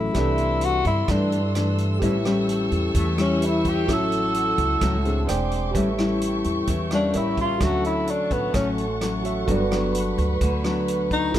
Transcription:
Already playing: A1 A2 F#3 A3 C#4 E4 F#4 A4 C#5 E5
0.13 C2 C3 E3 A3 G4 A4 D5 C6 E6, kick, cross-stick, closed hi-hat
0.17 D4 E5
0.38 closed hi-hat
0.61 F#4, closed hi-hat
0.85 G2 E4, kick, closed hi-hat
1.08 G2 E3 A3 D4, kick, cross-stick, closed hi-hat
1.32 closed hi-hat
1.55 E3 A3 D4, cross-stick, closed hi-hat
1.78 closed hi-hat
1.99 A1 A2 G3 C#4 E4 G4 B4 G5 C#6, kick, closed hi-hat
2.03 C#5 E5
2.25 G3 C#4 E4, cross-stick, closed hi-hat
2.49 closed hi-hat
2.71 E2, closed hi-hat
2.95 E2 E3 A3, kick, closed hi-hat
3.18 G3 C#4 E4, cross-stick, closed hi-hat
3.40 G4 B4 C#5 E5, closed hi-hat
3.45 E4
3.65 G4, kick, closed hi-hat
3.85 A1 A2 F#3 C#4 E4 F#4 A4 C#5 F#5, kick, cross-stick, closed hi-hat
3.91 A4 E5
4.12 closed hi-hat
4.34 closed hi-hat
4.58 C#2, kick, closed hi-hat
4.81 C#2 A2 F#3 C#4 E4, kick, cross-stick, closed hi-hat
5.05 C4 D4 G#4, closed hi-hat
5.27 E1 G#4 C5 D5 E5 G5 C6 D6, cross-stick, closed hi-hat
5.51 closed hi-hat
5.71 A1 A2 G3 G4 A4 B4, kick, closed hi-hat
5.76 C#4 E4 C#5 E5 G5 C#6
5.98 G3 C#4 E4, cross-stick, closed hi-hat
6.21 closed hi-hat
6.44 E2, closed hi-hat
6.67 E2 E3, kick, closed hi-hat
6.91 G3 A#3 C#4 D4, cross-stick, closed hi-hat
7.13 A1 G4 A#4 C#5 E5 A5 C#6, closed hi-hat
7.17 E4
7.37 F4, kick, closed hi-hat
7.58 D2 D3 F#3 C#4 F#4 A4 C#5 F#5 C#6, kick, cross-stick, closed hi-hat
7.62 A3 C#4 F#4 E5
7.84 E4, closed hi-hat
8.07 D4, closed hi-hat
8.31 A1 B3, kick, closed hi-hat
8.54 A1 A2 F#3 A3 C#4, kick, cross-stick, closed hi-hat
8.78 closed hi-hat
9.01 F#3 A3 C#4, cross-stick, closed hi-hat
9.23 F#4 A4 C#5 E5, closed hi-hat
9.46 G1 G2 F#3 B3 D4 F#4 A4 B4 B5, kick, closed hi-hat
9.51 D5
9.71 F#3 B3 D4, cross-stick, closed hi-hat
9.95 closed hi-hat
10.18 D2, closed hi-hat
10.41 D2 D3, kick, closed hi-hat
10.64 F#3 B3 D4, cross-stick, closed hi-hat
10.88 closed hi-hat
11.11 D#4, kick, closed hi-hat
11.31 C2 C3 E3 A3 E4 G4 C5 E5 A5 C6, kick, cross-stick, closed hi-hat

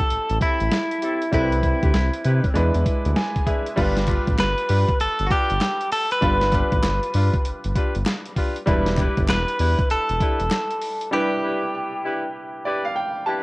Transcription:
Already playing: G3 C4 E4 A4
0.10 A1, closed hi-hat
0.29 A1, closed hi-hat
0.40 C4 E4 G4 A4, kick, closed hi-hat
0.60 A1, closed hi-hat
0.71 snare, closed hi-hat
0.91 closed hi-hat
1.02 C4 E4 G4 A4, closed hi-hat
1.22 closed hi-hat
1.31 C2 G3 C4 E4 G4 A4 B4, kick, closed hi-hat
1.40 B4
1.52 closed hi-hat
1.63 kick, closed hi-hat
1.82 D2 C4 E4 G4 B4, kick, closed hi-hat
1.94 C2, snare, closed hi-hat
2.13 closed hi-hat
2.24 C3 C4 E4 G4 B4, closed hi-hat
2.44 kick, closed hi-hat
2.54 E2 G#3 D4 E4 B4, closed hi-hat
2.74 E2, closed hi-hat
2.86 kick, closed hi-hat
3.05 D2, closed hi-hat
3.16 G#5, snare, closed hi-hat
3.36 kick, closed hi-hat
3.46 D4 E4 G#4 B4 E5, kick, closed hi-hat
3.66 closed hi-hat
3.76 G1 G3 D4 F4 G4 B4, kick, closed hi-hat, crash
3.97 snare, closed hi-hat
4.08 D4 F4 G4 B4, kick, clap, closed hi-hat
4.27 A1, kick, closed hi-hat
4.38 G1 B4, snare, clap, closed hi-hat
4.58 closed hi-hat
4.69 G2 D4 F4 G4 B4, open hi-hat
4.89 kick, closed hi-hat
5.00 G1 A4, closed hi-hat
5.19 G1, closed hi-hat
5.27 D4 F4 F#4, kick
5.31 G4 B4, closed hi-hat
5.50 G1, closed hi-hat
5.61 snare, clap, closed hi-hat
5.81 closed hi-hat
5.92 A4, open hi-hat
6.11 B4, closed hi-hat
6.21 G1 G3 D4 F4 G4 B4, kick, closed hi-hat
6.41 snare, closed hi-hat
6.53 D4 F4 G4 B4, kick, clap, closed hi-hat
6.72 A1, kick, closed hi-hat
6.83 G1, snare, clap, closed hi-hat
7.03 closed hi-hat
7.14 G2 D4 F4 G4 B4, open hi-hat
7.34 kick, closed hi-hat
7.45 G1, closed hi-hat
7.64 G1, closed hi-hat
7.75 D4 F4 G4 B4, kick, closed hi-hat
7.95 G1, closed hi-hat
8.06 snare, clap, closed hi-hat
8.26 closed hi-hat
8.36 D4 F4 G4 B4, kick, open hi-hat
8.56 closed hi-hat
8.66 E1 G3 D4 E4 G4 B4, kick, closed hi-hat
8.86 snare, closed hi-hat
8.97 D4 E4 G4 B4, kick, clap, closed hi-hat
9.17 G1, kick, closed hi-hat
9.28 E1 B4, snare, clap, closed hi-hat
9.48 closed hi-hat
9.59 E2 D4 E4 G4 B4, open hi-hat
9.79 kick, closed hi-hat
9.90 E1 A4, closed hi-hat
10.09 E1, closed hi-hat
10.20 D4 E4 G4 B4, kick, closed hi-hat
10.40 E1, closed hi-hat
10.51 snare, clap, closed hi-hat
10.71 closed hi-hat
10.82 open hi-hat
11.01 closed hi-hat
11.11 G3 D4 E4 G4 B4
11.43 D4 E4 G4 B4
12.04 D4 E4 G4 B4
12.65 D4 E4 G4 B4 D5
12.85 F5
12.96 G5
13.26 D4 E4 G4 B4 A5

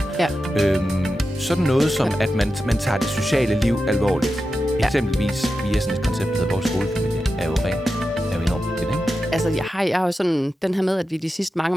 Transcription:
Already playing: D3 A3 C4 D4 F4 A4 C5 D5
0.00 G3
0.13 muted clean electric guitar stroke, closed hi-hat
0.29 D2 D4 F4 A4 C5 D5, closed hi-hat
0.44 F3, closed hi-hat
0.59 D2, cross-stick, closed hi-hat
0.74 G3, closed hi-hat
0.89 F1, muted clean electric guitar stroke, closed hi-hat
1.05 A3, closed hi-hat
1.19 G1 G2 G3 C4 D4 G4 C5, kick, crash
1.35 closed hi-hat
1.50 G1, muted clean electric guitar stroke, closed hi-hat
1.66 C4, closed hi-hat
1.80 G1 A4, muted clean electric guitar stroke, snare
1.96 C4, closed hi-hat
2.10 G1 A3, closed hi-hat
2.26 closed hi-hat
2.36 A4
2.41 G1 G3 G4, kick, closed hi-hat
2.56 muted clean electric guitar stroke, closed hi-hat
2.71 G1 D5, kick, closed hi-hat
2.86 C4, closed hi-hat
3.01 G1, muted clean electric guitar stroke, snare
3.16 A3, closed hi-hat
3.32 B1 A3, open hi-hat
3.47 closed hi-hat
3.61 C2 C3 C4 D4 G4 C5, kick, closed hi-hat
3.77 closed hi-hat
3.92 C2, muted clean electric guitar stroke, closed hi-hat
4.08 C4, closed hi-hat
4.22 C2 A4, muted clean electric guitar stroke, snare
4.38 C4, closed hi-hat
4.53 C2 A3, closed hi-hat
4.68 closed hi-hat
4.83 C2 G3 G4, kick, closed hi-hat
4.98 muted clean electric guitar stroke, closed hi-hat
5.13 C2 C5, kick, closed hi-hat
5.29 D4, closed hi-hat
5.44 C2, snare
5.58 C4, closed hi-hat
5.74 G1, muted clean electric guitar stroke, kick, open hi-hat
5.90 A3, closed hi-hat
6.04 A1 A2 A3 B3 E4 A4 B4 E5, kick, closed hi-hat
6.20 closed hi-hat
6.34 A1, muted clean electric guitar stroke, closed hi-hat
6.50 B3, closed hi-hat
6.65 A1 A4, muted clean electric guitar stroke, snare
6.80 B3, closed hi-hat
6.95 A1 A3, closed hi-hat
7.11 closed hi-hat
7.26 A1 G3 G4, kick, closed hi-hat
7.41 muted clean electric guitar stroke, closed hi-hat
7.56 A1 D5, kick, closed hi-hat
7.72 B3, closed hi-hat
7.86 A1, muted clean electric guitar stroke, snare
8.01 A3, closed hi-hat
8.16 G1 A3 B3 E4 A4 B4, open hi-hat
8.32 closed hi-hat
8.46 A1 A2 F3 E4 F4 A4 C5, kick, closed hi-hat
8.62 closed hi-hat
8.77 A1, muted clean electric guitar stroke, closed hi-hat
8.93 F3, closed hi-hat
9.07 A1, muted clean electric guitar stroke, snare
9.23 D4, closed hi-hat
9.38 A1 C4 A4, closed hi-hat
9.53 closed hi-hat

